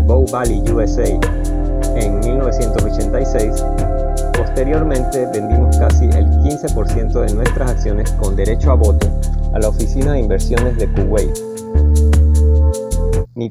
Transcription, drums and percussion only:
0.28 cabasa soft
0.45 cabasa medium
0.67 mid tom medium
0.67 cabasa soft
1.06 cabasa soft
1.23 kick loud
1.23 cross-stick medium
1.23 cabasa medium
1.45 cabasa soft
1.84 cabasa soft
2.01 cabasa soft
2.23 cabasa soft
2.62 cabasa soft
2.78 kick loud
2.78 cabasa soft
3.01 cabasa soft
3.39 cabasa soft
3.57 cabasa medium
3.78 mid tom medium
3.78 cabasa soft
4.18 cabasa soft
4.34 kick loud
4.34 cross-stick medium
4.34 cabasa soft
4.56 cabasa soft
4.74 mid tom medium
4.95 cabasa soft
5.12 cabasa soft
5.34 cabasa soft
5.73 cabasa soft
5.90 kick loud
5.90 cabasa soft
6.12 mid tom medium
6.12 cabasa soft
6.50 cabasa soft
6.68 cabasa soft
6.89 mid tom medium
6.89 cabasa soft
7.28 cabasa soft
7.46 kick loud
7.46 cross-stick medium
7.46 cabasa soft
7.67 cabasa soft
8.06 cabasa soft
8.24 cabasa soft
8.45 cabasa soft
8.84 cabasa soft
9.01 kick loud
9.01 cabasa soft
9.23 cabasa soft
9.62 cabasa soft
9.80 cabasa soft
10.01 mid tom medium
10.01 cabasa soft
10.40 cabasa soft
10.57 kick loud
10.57 cross-stick medium
10.57 cabasa soft
10.79 cabasa soft
10.96 mid tom medium
11.18 cabasa soft
11.35 cabasa soft
11.57 cabasa soft
11.96 cabasa soft
12.13 kick loud
12.13 cabasa soft
12.35 cabasa soft
12.74 cabasa soft
12.92 cabasa soft
13.13 mid tom medium
13.13 cabasa soft

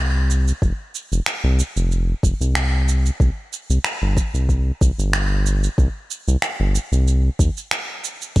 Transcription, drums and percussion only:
0.31 shaker medium
0.48 shaker soft
0.62 kick loud
0.62 shaker soft
0.95 shaker medium
1.13 shaker soft
1.26 finger snap medium
1.26 shaker soft
1.60 shaker medium
1.77 shaker soft
1.92 shaker soft
2.23 kick loud
2.23 shaker medium
2.41 shaker soft
2.55 finger snap loud
2.55 shaker soft
2.89 shaker medium
3.06 shaker soft
3.20 kick loud
3.20 shaker soft
3.53 shaker medium
3.70 shaker soft
3.84 finger snap medium
3.84 shaker soft
4.17 kick loud
4.17 shaker medium
4.35 shaker soft
4.49 kick medium
4.49 shaker soft
4.81 kick loud
4.81 shaker medium
4.99 shaker soft
5.13 finger snap medium
5.13 shaker soft
5.46 shaker medium
5.64 shaker soft
5.78 kick loud
5.78 shaker soft
6.11 shaker medium
6.28 shaker soft
6.42 finger snap medium
6.42 shaker soft
6.75 shaker medium
6.93 shaker soft
7.08 shaker soft
7.39 kick loud
7.39 shaker medium
7.57 shaker soft
7.71 finger snap medium
7.71 shaker soft
8.04 shaker medium
8.22 shaker soft
8.36 kick loud
8.36 open hi-hat soft
8.36 shaker soft

